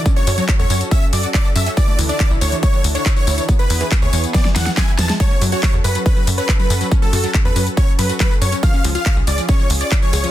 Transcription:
<<
  \new Staff \with { instrumentName = "Supersaw synth" } { \time 4/4 \key fis \minor \tempo 4 = 140 r16 cis''8. r16 cis''8 r16 e''16 r16 d''16 r16 d''16 r16 e''16 r16 | d''8 r16 d''8 r16 cis''16 r16 cis''8 r16 cis''16 r16 cis''8. | r16 b'8. r16 cis''8 r16 d''16 r16 fis''16 r16 gis''16 r16 a''16 r16 | cis''8 r16 cis''8 r16 b'16 r16 b'8 r16 b'16 r16 b'8. |
r16 a'8. r16 b'8 r16 cis''16 r16 b'16 r16 b'16 r16 cis''16 r16 | eis''8 r16 eis''8 r16 d''16 r16 cis''8 r16 d''16 r16 cis''8. | }
  \new Staff \with { instrumentName = "Analog synth pad" } { \time 4/4 \key fis \minor << { <fis' a'>1~ | <fis' a'>1 | gis'1 | <fis' a'>1~ |
<fis' a'>1 | <eis' gis'>1 | } \\ { cis'1 | <d d' e'>1 | b1 | cis'1~ |
cis'1 | cis'1 | } >> }
  \new Staff \with { instrumentName = "Synth pluck" } { \clef bass \time 4/4 \key fis \minor cis'16 fis16 fis'16 fis16 r16 a'16 fis16 r16 cis'16 r16 fis16 fis'16 fis16 a'16 fis16 cis'16 | e16 a16 e16 d'16 e16 e'16 r16 e16 a16 e16 r16 d'16 r16 e16 e'16 e16 | b16 e16 e'16 e16 r16 gis'16 e16 r16 b16 r16 e16 e16 e16 e'16 b16 gis16 | fis16 cis'16 fis16 fis'16 r16 a'16 r16 fis16 cis'16 fis16 r16 cis''16 r16 fis16 a'16 fis16 |
cis'16 fis16 fis'16 fis16 r16 a'16 fis16 r16 cis'16 r16 fis16 fis'16 fis16 a'16 fis16 cis'16 | eis16 cis'16 eis16 eis'16 r16 gis'16 r16 eis16 cis'16 eis16 r16 cis''16 r16 eis16 gis'16 eis16 | }
  \new Staff \with { instrumentName = "Analog synth bass" } { \clef bass \time 4/4 \key fis \minor r8 fis,16 r8 e,16 fis,16 r8. fis,16 r8. fis,16 r16 | r8 d,16 r8 a,,16 d,16 r8. d,16 r8. d,16 r16 | r8 e,16 r8 d,16 e,16 r8. e,16 r8. e,16 r16 | r8 fis,16 r8 e,16 fis,16 r8. fis,16 r8. fis,16 r16 |
r8 fis,16 r8 e,16 fis,16 r8. fis,16 r8. fis,16 r16 | r8 cis,16 r8 b,,16 cis,16 r8. cis,16 r8. cis,16 r16 | }
  \new DrumStaff \with { instrumentName = "Drums" } \drummode { \time 4/4 <hh bd tamb>16 tamb16 <hho tamb>16 <hh tamb>16 <hc hh bd tamb>16 tamb16 <hho tamb>16 <hh tamb>16 <hh bd tamb>16 tamb16 <hho tamb>16 <hh tamb>16 <hc hh bd tamb>16 tamb16 <hho tamb>16 <hh tamb>16 | <hh bd tamb>16 tamb16 <hho tamb>16 <hh tamb>16 <hc hh bd tamb>16 tamb16 <hho tamb>16 <hh tamb>16 <hh bd tamb>16 tamb16 <hho tamb>16 <hh tamb>16 <hc hh bd tamb>16 tamb16 <hho tamb>16 <hh tamb>16 | <hh bd tamb>16 tamb16 <hho tamb>16 <hh tamb>16 <hc hh bd tamb>16 tamb16 <hho tamb>16 <hh tamb>16 <hh bd sn tamb>16 <sn tamb>16 <hho sn tamb>16 <hh sn tamb>16 <hc hh bd sn tamb>16 tamb16 <hho sn tamb>16 <hh sn tamb>16 | <hh bd tamb>16 tamb16 <hho tamb>16 <hh tamb>16 <hc hh bd tamb>16 tamb16 <hho tamb>16 <hh tamb>16 <hh bd tamb>16 tamb16 <hho tamb>16 <hh tamb>16 <hc hh bd tamb>16 tamb16 <hho tamb>16 <hh tamb>16 |
<hh bd tamb>16 tamb16 <hho tamb>16 <hh tamb>16 <hc hh bd tamb>16 tamb16 <hho tamb>16 <hh tamb>16 <hh bd tamb>16 tamb16 <hho tamb>16 <hh tamb>16 <hc hh bd tamb>16 tamb16 <hho tamb>16 <hh tamb>16 | <hh bd tamb>16 tamb16 <hho tamb>16 <hh tamb>16 <hc hh bd tamb>16 tamb16 <hho tamb>16 <hh tamb>16 <hh bd tamb>16 tamb16 <hho tamb>16 <hh tamb>16 <hc hh bd tamb>16 tamb16 <hho tamb>16 <hh tamb>16 | }
>>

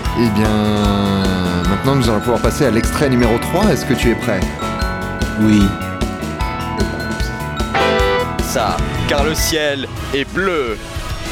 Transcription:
<<
  \new Staff \with { instrumentName = "Glockenspiel" } { \time 4/4 \key e \mixolydian \tempo 4 = 151 b''4 d'''4 e'''4 fis'''4 | e'''4 fis'''8 e'''4. a'''4 | b'''4 a'''4 b'''4. e'''8 | fis'''4 fis'''4 e'''4. r8 |
a''8 b''8 fis'''8 fis'''4. e'''8 d'''8 | e'''2. r8 b'''8 | }
  \new Staff \with { instrumentName = "Clean electric guitar" } { \time 4/4 \key e \mixolydian e8 a8 e'8 a8 a'8 b'8 a'8 e'8 | e8 a8 e'8 b8 a'8 cis''8 a'8 e'8 | d8 fis8 d'8 a8 a'8 b'8 a'8 fis8 | fis8 a8 e'8 a8 fis'8 cis''8 fis'8 e'8 |
e8 a8 e'8 a8 a'8 b'8 a'8 e'8 | e8 a8 e'8 a8 a'8 b'8 a'8 e'8 | }
  \new Staff \with { instrumentName = "Clean electric guitar" } { \time 4/4 \key e \mixolydian <b e' a'>1 | <e b cis' a'>1 | <fis b d' a'>2.~ <fis b d' a'>8 <cis' e' a'>8~ | <cis' e' a'>2.~ <cis' e' a'>8 r8 |
<b e' a'>1 | <b e' a'>1 | }
  \new Staff \with { instrumentName = "Picked electric bass" } { \clef bass \time 4/4 \key e \mixolydian e,,8 e,,8 e,,8 e,,8 b,,8 d,8 e,,8 e,8 | e,,8 e,,8 e,,8 e,,8 d,8 e,8 e,8 cis,8 | d,8 d,8 d,8 d,8 a,8 b,8 d,8 fis,,8 | fis,,8 fis,,8 fis,,8 fis,,8 e,8 fis,8 fis,8 dis,8 |
e,,8 e,,8 e,,8 e,,8 b,,8 d,8 e,,8 e,8 | e,,8 e,,8 e,,8 e,,8 d,8 e,8 e,8 e,,8 | }
  \new DrumStaff \with { instrumentName = "Drums" } \drummode { \time 4/4 <hh bd>8 hh8 <hh bd sn>8 hh16 sn16 <hh bd>8 hh8 <hh bd sn>8 <hh sn>8 | <hh bd>8 hh8 <hh bd sn>8 hh16 sn16 <hh bd>8 hh8 <bd sn>8 tomfh8 | <hh bd>8 hh8 <hh bd sn>8 hh16 sn16 <hh bd>8 hh8 <hh bd sn>8 <hh sn>8 | <hh bd>8 hh8 <hh bd sn>8 hh16 sn16 <hh bd>8 hh8 <hh bd sn>8 <hh sn>8 |
<hh bd>8 hh8 <hh bd sn>8 hh16 sn16 <hh bd>8 hh8 <hh bd sn>8 <hh sn>8 | <hh bd>8 hh8 <hh bd sn>8 hh16 sn16 <bd tommh>8 toml8 <bd sn>8 bd8 | }
>>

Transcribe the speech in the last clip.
Eh bien. Maintenant, nous allons pouvoir passer à l'extrait numéro 3. Est-ce que tu es prêt? Oui. Eh ben, allons-y. Ça, car le ciel est bleu.